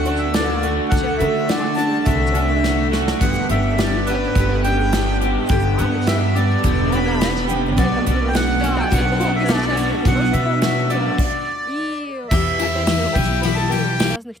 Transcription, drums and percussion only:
0.05 closed hi-hat medium
0.34 snare loud
0.34 closed hi-hat medium
0.63 closed hi-hat medium
0.92 kick loud
0.92 closed hi-hat medium
1.20 closed hi-hat medium
1.49 snare loud
1.49 closed hi-hat medium
1.78 closed hi-hat medium
2.06 kick medium
2.06 closed hi-hat medium
2.35 closed hi-hat medium
2.64 snare medium
2.93 snare medium
3.08 snare medium
3.21 kick loud
3.21 closed hi-hat loud
3.21 splash medium
3.49 closed hi-hat medium
3.78 snare loud
3.78 closed hi-hat medium
4.07 closed hi-hat medium
4.35 kick medium
4.35 closed hi-hat loud
4.64 closed hi-hat medium
4.92 snare loud
4.92 closed hi-hat loud
5.21 closed hi-hat medium
5.49 kick loud
5.49 closed hi-hat medium
5.78 closed hi-hat medium
6.07 snare loud
6.07 closed hi-hat medium
6.36 closed hi-hat medium
6.64 kick medium
6.64 closed hi-hat medium
6.92 closed hi-hat medium
7.21 snare loud
7.21 closed hi-hat medium
7.49 closed hi-hat medium
7.78 kick loud
7.78 closed hi-hat medium
8.06 closed hi-hat medium
8.35 snare loud
8.35 closed hi-hat medium
8.64 closed hi-hat medium
8.92 kick medium
8.92 closed hi-hat loud
9.21 closed hi-hat medium
9.48 snare loud
9.48 closed hi-hat loud
9.77 closed hi-hat medium
10.05 kick loud
10.05 closed hi-hat medium
10.33 closed hi-hat medium
10.62 snare loud
10.62 closed hi-hat medium
10.90 closed hi-hat medium
11.18 kick loud
11.18 crash loud
12.31 kick loud
12.31 crash loud
12.59 ride medium
12.87 snare loud
12.87 ride loud
13.15 kick loud
13.15 ride medium
13.43 ride loud
13.72 ride medium
14.00 snare loud
14.00 ride loud

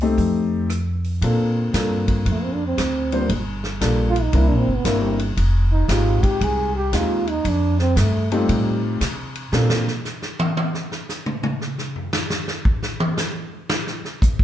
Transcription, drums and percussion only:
0.01 open hi-hat soft
0.18 kick soft
0.18 open hi-hat soft
0.70 cross-stick medium
0.70 closed hi-hat soft
1.04 open hi-hat soft
1.22 kick soft
1.22 ride medium
1.74 kick soft
1.74 snare medium
1.74 hi-hat pedal medium
1.74 ride medium
2.08 kick medium
2.08 ride medium
2.26 kick soft
2.26 ride medium
2.78 kick soft
2.78 snare medium
2.78 hi-hat pedal medium
2.78 ride medium
3.12 ride soft
3.29 kick soft
3.29 ride medium
3.64 snare soft
3.81 kick soft
3.81 snare medium
3.81 hi-hat pedal medium
3.81 ride medium
4.16 ride soft
4.33 kick soft
4.33 ride medium
4.85 kick soft
4.85 snare medium
4.85 hi-hat pedal soft
4.85 ride medium
5.19 ride soft
5.37 kick soft
5.37 ride medium
5.89 kick soft
5.89 snare medium
5.89 hi-hat pedal medium
5.89 ride medium
6.23 kick medium
6.23 ride soft
6.41 kick soft
6.41 ride medium
6.93 kick soft
6.93 snare medium
6.93 hi-hat pedal medium
6.93 ride medium
7.27 ride soft
7.45 kick soft
7.45 ride medium
7.79 snare soft
7.97 kick soft
7.97 snare medium
7.97 hi-hat pedal medium
7.97 ride medium
8.32 ride medium
8.49 kick soft
8.49 ride medium
9.01 kick soft
9.01 snare medium
9.01 hi-hat pedal medium
9.01 ride medium
9.35 ride soft
9.53 snare loud
9.70 snare loud
9.88 snare soft
10.05 snare soft
10.05 hi-hat pedal medium
10.22 snare soft
10.39 high tom loud
10.57 high tom loud
10.74 snare soft
10.92 snare soft
11.09 snare medium
11.09 hi-hat pedal medium
11.26 mid tom loud
11.43 mid tom loud
11.61 snare soft
11.78 snare soft
11.96 floor tom medium
12.13 snare loud
12.13 hi-hat pedal medium
12.30 snare medium
12.48 snare medium
12.65 kick medium
12.83 snare medium
13.00 high tom loud
13.18 snare medium
13.18 hi-hat pedal medium
13.70 snare loud
13.87 snare soft
14.05 snare soft
14.22 kick medium
14.22 hi-hat pedal medium
14.39 kick medium

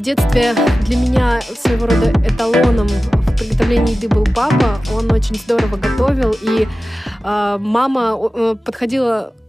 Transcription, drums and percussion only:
0.18 kick loud
0.32 finger snap medium
0.32 closed hi-hat medium
0.42 open hi-hat loud
0.57 finger snap medium
0.57 closed hi-hat medium
0.67 kick loud
0.67 snare loud
0.82 closed hi-hat soft
0.92 open hi-hat medium
1.06 closed hi-hat medium
1.16 kick loud
1.31 closed hi-hat soft
1.41 open hi-hat loud
1.55 closed hi-hat medium
1.65 kick loud
1.65 snare loud
1.80 closed hi-hat medium
1.90 open hi-hat medium
2.05 closed hi-hat medium
2.15 kick loud
2.29 finger snap medium
2.29 closed hi-hat medium
2.39 open hi-hat loud
2.54 finger snap medium
2.54 closed hi-hat medium
2.64 kick loud
2.64 snare loud
2.78 closed hi-hat soft
2.88 open hi-hat loud
3.03 closed hi-hat medium
3.13 kick loud
3.27 kick medium
3.27 closed hi-hat soft
3.38 open hi-hat loud
3.52 closed hi-hat medium
3.62 kick loud
3.62 snare loud
3.77 closed hi-hat medium
3.87 open hi-hat loud
4.01 closed hi-hat medium
4.11 kick loud
4.26 finger snap medium
4.26 closed hi-hat medium
4.36 open hi-hat loud
4.50 finger snap medium
4.50 closed hi-hat medium
4.60 kick loud
4.60 snare loud
4.75 closed hi-hat soft
4.85 open hi-hat loud
5.00 closed hi-hat medium
5.10 kick loud
5.24 closed hi-hat soft
5.34 open hi-hat loud
5.49 closed hi-hat medium
5.59 kick loud
5.59 snare loud
5.73 closed hi-hat medium
5.83 open hi-hat loud
5.98 closed hi-hat medium
6.08 kick loud
6.23 finger snap medium
6.23 closed hi-hat medium
6.33 open hi-hat loud
6.47 finger snap medium
6.47 closed hi-hat medium
6.57 kick loud
6.57 snare loud
6.72 closed hi-hat soft
6.82 open hi-hat medium
6.96 closed hi-hat medium
7.06 kick loud
7.21 kick medium
7.21 closed hi-hat soft
7.31 open hi-hat loud
7.46 closed hi-hat medium
7.55 kick loud
7.55 snare loud
7.70 closed hi-hat medium
7.80 open hi-hat loud
7.95 closed hi-hat medium

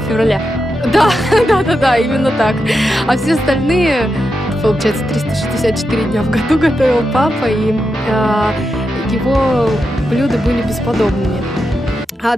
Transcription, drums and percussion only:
9.35 kick loud
9.35 open hi-hat medium
9.67 snare loud
9.67 open hi-hat medium
9.82 kick medium
9.98 kick loud
9.98 open hi-hat medium
10.30 snare loud
10.30 open hi-hat medium
10.46 kick loud
10.63 open hi-hat soft
10.93 snare loud
10.93 open hi-hat medium
11.09 kick medium
11.24 kick loud
11.24 open hi-hat medium
11.56 snare loud
11.56 open hi-hat medium
11.72 kick medium
11.88 kick medium
11.88 open hi-hat medium

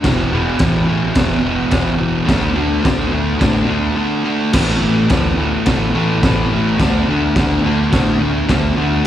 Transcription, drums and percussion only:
0.04 kick loud
0.04 snare loud
0.04 crash medium
0.59 kick loud
0.59 snare loud
0.59 crash medium
1.15 kick loud
1.15 snare loud
1.15 crash medium
1.71 kick loud
1.71 snare loud
1.71 crash medium
2.29 kick loud
2.29 snare loud
2.29 crash medium
2.85 kick loud
2.85 snare loud
2.85 crash medium
3.41 kick loud
3.41 snare loud
3.41 crash medium
4.53 kick loud
4.53 snare loud
4.53 crash loud
4.53 crash medium
5.10 kick loud
5.10 snare loud
5.10 crash medium
5.66 kick loud
5.66 snare loud
5.66 crash medium
6.23 kick loud
6.23 snare loud
6.23 crash medium
6.80 kick loud
6.80 snare loud
6.80 crash medium
7.36 kick loud
7.36 snare loud
7.36 crash medium
7.92 kick loud
7.92 snare loud
7.92 crash medium
8.49 kick loud
8.49 snare loud
8.49 crash medium

